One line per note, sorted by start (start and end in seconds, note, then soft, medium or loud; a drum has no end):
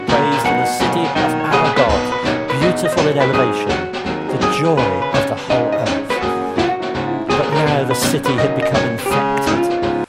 0.00 0.15 F#4 medium
0.07 0.43 A#2 loud
0.07 0.19 C#3 medium
0.07 0.19 E3 medium
0.07 0.19 A#3 medium
0.07 0.20 C#4 medium
0.07 0.20 F#4 medium
0.07 kick soft
0.07 snare medium
0.07 hi-hat pedal medium
0.31 snare soft
0.43 0.79 B2 medium
0.43 0.66 B2 medium
0.43 0.66 F#3 medium
0.43 0.65 A#3 medium
0.43 0.66 A#3 medium
0.43 0.65 B3 medium
0.43 0.65 D#4 medium
0.43 0.66 D#4 medium
0.43 0.65 F#4 medium
0.43 0.66 F#4 medium
0.43 0.65 A#4 medium
0.43 1.15 F#5 loud
0.43 brush sweep medium
0.43 kick soft
0.43 snare soft
0.79 0.91 B2 medium
0.79 1.15 C#3 medium
0.79 0.91 F#3 medium
0.79 1.00 A#3 medium
0.79 0.92 A#3 medium
0.79 1.01 B3 medium
0.79 1.01 D#4 medium
0.79 0.92 D#4 medium
0.79 1.01 F#4 medium
0.79 0.92 F#4 medium
0.79 1.01 A#4 medium
0.79 kick soft
0.79 snare medium
0.79 hi-hat pedal medium
1.04 snare soft
1.15 1.37 B2 medium
1.15 1.50 D#3 medium
1.15 1.38 F#3 medium
1.15 1.38 A#3 medium
1.15 1.38 D#4 medium
1.15 1.38 F#4 medium
1.15 1.38 D#5 medium
1.15 brush sweep soft
1.15 kick soft
1.15 snare soft
1.40 1.52 C#5 medium
1.50 1.63 B2 medium
1.50 1.73 C#3 loud
1.50 1.63 F#3 medium
1.50 1.63 A#3 medium
1.50 1.63 D#4 medium
1.50 1.64 F#4 medium
1.50 1.74 G#4 loud
1.50 1.75 D#5 loud
1.50 snare medium
1.50 hi-hat pedal medium
1.64 snare medium
1.73 1.81 C#3 soft
1.73 1.87 B4 medium
1.73 2.11 B4 loud
1.73 snare medium
1.86 2.09 B2 medium
1.86 2.17 B2 medium
1.86 2.09 F#3 medium
1.86 2.09 B3 medium
1.86 2.09 D#4 medium
1.86 2.10 F#4 medium
1.86 brush sweep soft
1.86 kick medium
1.86 snare soft
1.86 crash medium
2.12 2.26 B4 medium
2.22 2.55 D#2 medium
2.22 2.35 B2 medium
2.22 2.35 F#3 medium
2.22 2.35 B3 medium
2.22 2.35 D#4 medium
2.22 2.35 F#4 medium
2.22 2.49 C#5 medium
2.22 kick soft
2.22 snare medium
2.22 hi-hat pedal medium
2.48 2.60 B4 medium
2.48 snare soft
2.59 2.91 E2 medium
2.59 2.82 B2 medium
2.59 2.82 F#3 medium
2.59 2.82 B3 medium
2.59 2.82 D#4 medium
2.59 2.82 F#4 medium
2.59 2.84 D#5 medium
2.59 brush sweep soft
2.59 kick soft
2.59 snare soft
2.85 2.92 D#5 medium
2.92 3.27 F#2 medium
2.92 3.08 B2 medium
2.92 3.08 F#3 medium
2.92 2.97 C5 medium
2.92 kick soft
2.96 3.08 B3 medium
2.96 3.08 D#4 medium
2.96 3.08 F#4 medium
2.96 3.20 C#5 medium
2.96 snare medium
2.96 hi-hat pedal medium
3.18 3.30 G#3 medium
3.18 3.31 C4 medium
3.18 3.30 D#4 medium
3.18 3.30 F#4 medium
3.18 3.31 G#4 medium
3.18 3.32 B4 medium
3.18 snare soft
3.31 3.70 G#2 medium
3.31 3.54 D#3 medium
3.31 3.54 F#3 medium
3.31 3.54 C4 medium
3.31 3.54 D#4 medium
3.31 3.54 G#4 medium
3.31 3.69 G#4 loud
3.31 brush sweep medium
3.31 kick soft
3.31 snare soft
3.66 3.79 D#3 medium
3.66 3.79 F#3 medium
3.66 3.79 C4 medium
3.66 3.79 D#4 medium
3.66 4.42 F#4 medium
3.66 3.80 G#4 medium
3.66 kick soft
3.66 snare medium
3.66 hi-hat pedal medium
3.93 snare soft
4.03 4.62 D#2 medium
4.03 4.26 D#3 medium
4.03 4.26 F#3 medium
4.03 4.26 C4 medium
4.03 4.26 D#4 medium
4.03 4.26 G#4 medium
4.03 brush sweep soft
4.03 kick soft
4.03 snare soft
4.28 4.74 G#3 medium
4.28 4.74 C4 medium
4.28 4.74 D#4 medium
4.28 4.74 F#4 medium
4.28 4.74 G#4 medium
4.39 4.52 D#3 medium
4.39 4.52 F#3 medium
4.39 4.52 C4 medium
4.39 4.52 D#4 medium
4.39 4.52 G#4 medium
4.39 4.75 G#4 medium
4.39 kick soft
4.39 snare medium
4.39 hi-hat pedal medium
4.64 snare soft
4.76 4.98 C#3 medium
4.76 5.35 C#3 medium
4.76 4.98 E3 medium
4.76 4.99 D#4 medium
4.76 4.99 G#4 medium
4.76 5.01 B4 loud
4.76 brush sweep soft
4.76 kick soft
4.76 snare soft
5.02 5.14 B4 medium
5.11 5.23 C#3 medium
5.11 5.24 E3 medium
5.11 5.24 D#4 medium
5.11 5.24 G#4 medium
5.11 5.38 C#5 loud
5.11 kick soft
5.11 snare medium
5.11 hi-hat pedal medium
5.37 5.50 B4 medium
5.37 snare soft
5.47 6.07 G#2 medium
5.47 5.70 C#3 medium
5.47 5.70 E3 medium
5.47 5.70 D#4 medium
5.47 5.70 G#4 medium
5.47 5.71 D#5 medium
5.47 brush sweep soft
5.47 kick soft
5.47 snare soft
5.72 6.19 G#3 medium
5.72 6.19 C#4 medium
5.72 6.19 D#4 medium
5.72 6.19 E4 medium
5.72 6.19 G#4 medium
5.72 5.85 D#5 medium
5.85 5.96 C#3 medium
5.85 5.96 E3 medium
5.85 5.97 D#4 medium
5.85 5.97 G#4 medium
5.85 6.09 C#5 loud
5.85 kick soft
5.85 snare medium
5.85 hi-hat pedal medium
6.09 6.17 B4 medium
6.09 snare soft
6.16 6.21 F#4 medium
6.21 6.79 F#2 medium
6.21 6.43 C#3 medium
6.21 6.43 E3 medium
6.21 6.43 A#3 medium
6.21 6.43 C#4 medium
6.21 6.44 F#4 medium
6.21 6.58 G#4 medium
6.21 brush sweep soft
6.21 kick soft
6.21 snare soft
6.56 6.68 C#3 medium
6.56 6.68 E3 medium
6.56 6.68 A#3 medium
6.56 6.68 C#4 medium
6.56 6.69 F#4 medium
6.56 7.13 F#4 medium
6.56 kick soft
6.56 snare medium
6.56 hi-hat pedal medium
6.79 6.91 F#3 medium
6.79 6.92 A#3 medium
6.79 6.92 C#4 medium
6.79 6.92 E4 medium
6.79 6.92 F#4 medium
6.79 snare soft
6.93 7.24 G#2 medium
6.93 7.15 C#3 medium
6.93 7.16 E3 medium
6.93 7.16 A#3 medium
6.93 7.16 C#4 soft
6.93 7.16 F#4 medium
6.93 brush sweep medium
6.93 kick soft
6.93 snare soft
7.13 7.29 E4 medium
7.29 7.60 A#2 medium
7.29 7.41 C#3 medium
7.29 7.41 E3 medium
7.29 7.41 A#3 medium
7.29 7.41 C#4 medium
7.29 7.42 F#4 medium
7.29 7.53 G#4 medium
7.29 kick soft
7.29 snare medium
7.29 hi-hat pedal medium
7.42 snare soft
7.52 7.66 A#4 medium
7.52 snare soft
7.65 7.87 B2 medium
7.65 8.04 B2 medium
7.65 7.87 C#3 medium
7.65 7.88 F#3 medium
7.65 7.88 B3 medium
7.65 7.88 D#4 medium
7.65 7.89 B4 medium
7.65 7.88 B4 medium
7.65 brush sweep soft
7.65 kick soft
7.65 snare soft
7.91 8.02 B4 medium
8.01 8.13 B2 medium
8.01 8.13 C#3 medium
8.01 8.14 F#3 medium
8.01 8.13 B3 medium
8.01 8.13 D#4 medium
8.01 8.14 B4 medium
8.01 8.25 C#5 medium
8.01 kick soft
8.01 snare medium
8.01 hi-hat pedal medium
8.23 8.36 F#3 medium
8.23 8.36 B3 medium
8.23 8.36 C#4 medium
8.23 8.36 D#4 medium
8.23 8.36 F#4 medium
8.23 8.31 B4 medium
8.23 snare soft
8.37 8.95 F#2 medium
8.37 8.59 B2 medium
8.37 8.60 C#3 medium
8.37 8.59 F#3 medium
8.37 8.60 B3 medium
8.37 8.60 D#4 medium
8.37 8.60 B4 medium
8.37 8.61 D#5 medium
8.37 brush sweep soft
8.37 kick soft
8.37 snare soft
8.62 8.67 D#5 medium
8.71 8.84 B2 medium
8.71 8.84 C#3 medium
8.71 8.84 F#3 medium
8.71 8.85 B3 medium
8.71 8.85 D#4 medium
8.71 8.85 B4 medium
8.71 8.98 C#5 loud
8.71 kick soft
8.71 snare medium
8.71 hi-hat pedal medium
8.98 9.06 B4 medium
8.98 snare soft
9.06 9.68 C#3 loud
9.06 9.32 C#3 medium
9.06 9.10 G4 medium
9.10 9.32 G#3 medium
9.10 9.32 B3 medium
9.10 9.32 F4 medium
9.10 9.33 G#4 medium
9.10 9.47 G#4 medium
9.10 brush sweep soft
9.10 kick soft
9.10 snare soft
9.46 9.57 C#3 medium
9.46 9.57 G#3 medium
9.46 9.58 B3 medium
9.46 9.58 F4 medium
9.46 10.04 F4 medium
9.46 9.58 G#4 medium
9.46 kick soft
9.46 snare medium
9.46 hi-hat pedal medium
9.68 9.80 G#3 medium
9.68 9.80 B3 medium
9.68 9.81 C#4 medium
9.68 9.80 F4 medium
9.68 9.81 G#4 medium
9.68 snare soft
9.81 10.04 G#2 medium
9.81 10.03 C#3 medium
9.81 10.04 G#3 medium
9.81 10.04 B3 medium
9.81 10.04 F4 medium
9.81 10.04 G#4 medium
9.81 brush sweep soft
9.81 kick soft
9.81 snare soft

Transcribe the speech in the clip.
praised in the city of our God, beautiful in elevation, the joy of the whole earth. But now the city had become infected